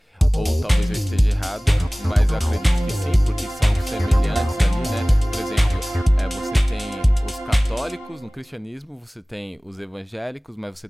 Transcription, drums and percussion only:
0.21 kick loud
0.21 closed hi-hat medium
0.21 tambourine soft
0.33 closed hi-hat medium
0.33 tambourine soft
0.45 open hi-hat loud
0.45 tambourine medium
0.58 tambourine soft
0.69 kick loud
0.69 clap loud
0.69 closed hi-hat medium
0.69 tambourine soft
0.82 closed hi-hat medium
0.82 tambourine soft
0.94 open hi-hat medium
0.94 tambourine medium
1.07 closed hi-hat soft
1.07 tambourine soft
1.18 kick loud
1.18 closed hi-hat medium
1.18 tambourine soft
1.31 closed hi-hat medium
1.31 tambourine soft
1.42 open hi-hat loud
1.42 tambourine medium
1.56 tambourine soft
1.67 kick loud
1.67 clap loud
1.67 closed hi-hat medium
1.67 tambourine soft
1.80 closed hi-hat medium
1.80 tambourine soft
1.92 open hi-hat medium
1.92 tambourine loud
2.04 tambourine soft
2.16 kick loud
2.16 closed hi-hat medium
2.16 tambourine soft
2.29 closed hi-hat medium
2.29 tambourine soft
2.41 open hi-hat loud
2.41 tambourine medium
2.53 tambourine soft
2.65 kick loud
2.65 clap loud
2.65 closed hi-hat medium
2.65 tambourine medium
2.77 closed hi-hat medium
2.77 tambourine soft
2.89 open hi-hat medium
2.89 tambourine medium
3.01 closed hi-hat soft
3.01 tambourine soft
3.14 kick loud
3.14 closed hi-hat medium
3.14 tambourine medium
3.26 closed hi-hat medium
3.26 tambourine soft
3.38 open hi-hat loud
3.38 tambourine medium
3.50 tambourine soft
3.62 kick loud
3.62 clap loud
3.62 closed hi-hat medium
3.62 tambourine medium
3.75 closed hi-hat medium
3.75 tambourine soft
3.86 open hi-hat medium
3.86 tambourine medium
3.99 tambourine soft
4.11 kick loud
4.11 closed hi-hat medium
4.11 tambourine medium
4.23 closed hi-hat soft
4.23 tambourine soft
4.36 open hi-hat loud
4.36 tambourine loud
4.49 tambourine soft
4.60 kick loud
4.60 clap loud
4.60 closed hi-hat medium
4.60 tambourine soft
4.73 closed hi-hat medium
4.73 tambourine soft
4.84 open hi-hat loud
4.84 tambourine medium
4.97 closed hi-hat soft
4.97 tambourine soft
5.09 kick loud
5.09 closed hi-hat medium
5.09 tambourine medium
5.21 closed hi-hat soft
5.21 tambourine soft
5.33 open hi-hat loud
5.33 tambourine loud
5.46 tambourine soft
5.58 kick loud
5.58 clap loud
5.58 closed hi-hat medium
5.58 tambourine medium
5.70 closed hi-hat medium
5.70 tambourine soft
5.82 open hi-hat loud
5.82 tambourine loud
5.94 tambourine soft
6.06 kick loud
6.06 closed hi-hat medium
6.19 closed hi-hat soft
6.31 open hi-hat loud
6.55 kick loud
6.55 clap loud
6.55 closed hi-hat medium
6.68 closed hi-hat soft
6.80 open hi-hat medium
6.92 closed hi-hat soft
7.04 kick loud
7.04 closed hi-hat medium
7.17 closed hi-hat medium
7.28 open hi-hat loud
7.53 kick loud
7.53 clap loud
7.53 closed hi-hat medium
7.65 closed hi-hat medium
7.77 open hi-hat medium
7.90 closed hi-hat soft

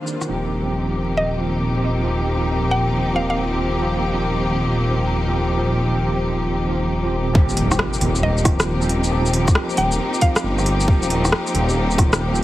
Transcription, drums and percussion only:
0.07 shaker soft
0.21 cross-stick soft
0.21 shaker soft
7.35 kick loud
7.49 shaker soft
7.57 open hi-hat medium
7.71 cross-stick medium
7.71 shaker medium
7.79 cross-stick loud
7.94 shaker soft
8.01 open hi-hat medium
8.16 shaker medium
8.38 shaker soft
8.45 kick loud
8.45 cross-stick medium
8.45 open hi-hat medium
8.60 cross-stick loud
8.60 shaker medium
8.82 shaker soft
8.89 open hi-hat medium
9.04 shaker medium
9.26 shaker soft
9.33 open hi-hat medium
9.48 kick loud
9.48 cross-stick medium
9.48 shaker medium
9.55 cross-stick loud
9.70 shaker soft
9.77 open hi-hat medium
9.92 shaker medium
10.14 shaker soft
10.21 kick medium
10.21 open hi-hat medium
10.36 cross-stick loud
10.36 shaker medium
10.58 cross-stick soft
10.58 shaker soft
10.66 open hi-hat medium
10.80 shaker medium
10.88 kick loud
11.03 shaker soft
11.10 open hi-hat medium
11.25 cross-stick medium
11.25 shaker medium
11.32 cross-stick loud
11.47 shaker soft
11.55 open hi-hat medium
11.69 shaker medium
11.91 shaker soft
11.98 kick loud
11.98 cross-stick medium
11.98 open hi-hat medium
12.13 cross-stick loud
12.13 shaker medium
12.35 shaker soft

